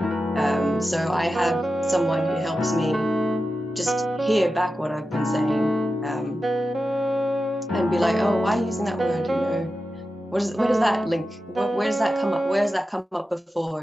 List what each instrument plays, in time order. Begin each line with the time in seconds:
0.00 harp F#2 A3 C#4 E4
0.04 harp A#4
0.11 harp B4
0.37 tenor saxophone A3
1.35 tenor saxophone B3
1.62 tenor saxophone C#4
2.12 harp C#5 E5
2.28 harp F#5
2.44 harp C#5 E5
2.57 harp B2 A3 C#4 D#4
2.61 harp F#4
2.93 tenor saxophone A3
3.87 tenor saxophone B3
4.18 tenor saxophone C#4
5.11 harp B2 A3 C#4 D#4
5.16 harp F#4
5.49 tenor saxophone A3
6.43 tenor saxophone B3
6.75 tenor saxophone C#4
7.69 harp F#2 A3 C#4 E4
7.74 harp G#4
8.02 tenor saxophone A3
8.99 tenor saxophone B3
9.28 tenor saxophone C#4
10.58 tenor saxophone A3
11.56 tenor saxophone B3
11.84 tenor saxophone C#4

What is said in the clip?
Um, so I have someone who helps me just hear back what I've been saying. Um, and be like, oh, why are you using that word? You know, what is where does that link? Where, where does that come up? Where has that come up before?